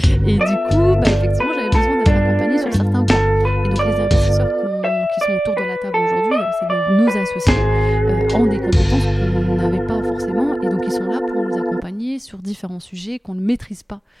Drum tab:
CC |------------|x-----------|x-----------|
HH |x-xx-xx-xx-x|x--------x-x|------------|
SD |---o-o---o--|---------o--|------------|
BD |o----oo-----|o--------o--|o-----------|